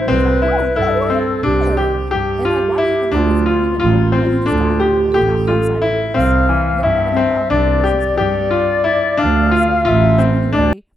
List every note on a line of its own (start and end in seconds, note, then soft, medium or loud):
0.00 0.38 D4 medium
0.00 0.37 F4 medium
0.00 0.09 C5 medium
0.07 0.60 C2 medium
0.07 0.37 C4 medium
0.07 0.79 B4 loud
0.42 0.71 E4 medium
0.75 1.27 G2 medium
0.75 1.05 E4 medium
0.75 1.44 A4 loud
1.10 1.39 C4 medium
1.42 1.94 C2 medium
1.42 1.73 D4 medium
1.42 2.08 G4 medium
1.77 2.07 G4 medium
2.10 2.88 G2 medium
2.10 2.40 G4 medium
2.14 3.17 G4 medium
2.45 2.74 F4 medium
2.78 3.08 E4 medium
3.11 3.64 D2 medium
3.11 3.41 D4 medium
3.16 3.81 F4 medium
3.46 3.75 F4 medium
3.79 4.31 A1 loud
3.79 4.09 F4 medium
3.79 5.79 F4 medium
4.12 4.42 C4 medium
4.25 6.24 F4 medium
4.46 4.99 D2 medium
4.46 4.76 D4 medium
4.46 4.77 A4 medium
4.80 5.10 G4 medium
4.80 5.15 G4 medium
5.12 5.92 A1 medium
5.12 5.44 G4 medium
5.12 5.44 A4 medium
5.47 5.77 F4 medium
5.47 5.94 A4 medium
5.82 6.11 E4 medium
6.14 6.67 C2 loud
6.14 6.44 C4 medium
6.14 6.79 F5 loud
6.49 6.79 E3 medium
6.81 7.34 G2 loud
6.81 7.12 E4 medium
6.81 7.46 E5 loud
7.12 9.12 C4 medium
7.16 7.46 C4 medium
7.49 8.01 C2 medium
7.49 7.80 D4 medium
7.49 8.13 D5 medium
7.84 8.13 G4 medium
8.16 8.95 G2 medium
8.16 8.47 G4 medium
8.16 9.20 D5 medium
8.51 8.80 F4 medium
8.84 9.14 E4 medium
9.17 9.70 D2 loud
9.17 9.47 D4 medium
9.17 9.88 F5 loud
9.51 9.81 F4 medium
9.85 10.37 A1 loud
9.85 10.15 F4 medium
9.85 10.26 E5 loud
10.18 10.48 C4 medium
10.52 10.73 D2 medium
10.52 10.73 D4 medium
10.52 10.73 D5 medium